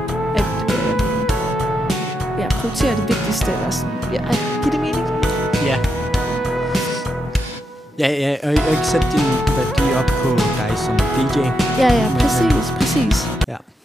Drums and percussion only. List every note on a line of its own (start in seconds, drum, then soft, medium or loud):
0.08 closed hi-hat medium
0.38 kick medium
0.38 closed hi-hat medium
0.68 snare loud
0.68 closed hi-hat medium
0.99 kick medium
0.99 closed hi-hat medium
1.29 kick loud
1.29 closed hi-hat medium
1.60 closed hi-hat medium
1.90 snare loud
1.90 closed hi-hat medium
2.20 closed hi-hat medium
2.50 kick medium
2.50 closed hi-hat medium
2.81 kick medium
2.81 closed hi-hat medium
3.11 snare loud
3.11 closed hi-hat medium
3.41 kick loud
3.41 closed hi-hat medium
3.72 closed hi-hat medium
4.02 closed hi-hat medium
4.32 snare loud
4.32 closed hi-hat medium
4.63 closed hi-hat medium
4.93 closed hi-hat medium
5.23 kick medium
5.23 closed hi-hat medium
5.53 snare loud
5.53 closed hi-hat medium
5.84 kick medium
5.84 closed hi-hat medium
6.14 kick loud
6.14 closed hi-hat medium
6.45 closed hi-hat medium
6.75 snare loud
6.75 closed hi-hat medium
6.75 tambourine medium
7.05 closed hi-hat medium
7.35 kick loud
7.35 crash medium
8.56 kick loud
8.56 crash loud
8.72 closed hi-hat medium
8.87 closed hi-hat medium
9.02 kick medium
9.02 closed hi-hat medium
9.17 snare loud
9.17 tambourine medium
9.32 closed hi-hat medium
9.47 kick medium
9.47 closed hi-hat medium
9.62 closed hi-hat soft
9.78 kick loud
9.78 closed hi-hat medium
9.93 closed hi-hat medium
10.08 kick medium
10.08 closed hi-hat medium
10.23 closed hi-hat soft
10.38 snare loud
10.38 tambourine medium
10.53 closed hi-hat medium
10.69 open hi-hat medium
10.84 closed hi-hat soft
10.99 kick loud
10.99 closed hi-hat medium
11.14 closed hi-hat medium
11.29 closed hi-hat medium
11.44 closed hi-hat medium
11.59 snare loud
11.59 tambourine medium
11.74 closed hi-hat medium
11.89 kick medium
11.89 closed hi-hat medium
12.05 closed hi-hat medium
12.20 kick loud
12.20 closed hi-hat medium
12.35 closed hi-hat soft
12.50 kick medium
12.50 closed hi-hat medium
12.65 closed hi-hat soft
12.81 snare loud
12.81 tambourine medium
12.96 closed hi-hat medium
13.11 kick medium
13.11 open hi-hat medium
13.26 closed hi-hat soft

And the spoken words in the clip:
Ja. at, øhm, ja, prioritere det vigtigste, eller sådan, ja, ja, giver det mening? Ja. Ja, ja, og og ikke sætte din værdi op på dig som DJ. Ja, ja, Men- men- præcis, præcis. Ja.